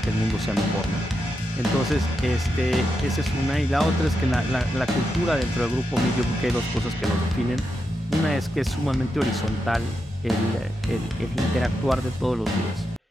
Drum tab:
CC |xxxxxxxx|xxxxxxxx|xxxxxxxx|x-------|
HH |--------|--------|--------|--o-o-o-|
SD |--o---o-|--o---o-|--o---o-|--o---o-|
BD |oo-oo--o|oo-oo--o|oo-oo--o|oo-oo---|

CC |--------|--------|
HH |o-o-o-o-|o-o-o-o-|
SD |--o---o-|--o---o-|
BD |oo-oo---|oo-oo---|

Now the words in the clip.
que el mundo sea mejor, ¿no? Entonces, este, esa es una. Y la otra es que la, la, cultura dentro del grupo medio, hay dos cosas que nos definen. Una es que es sumamente horizontal el, interactuar de todos los días.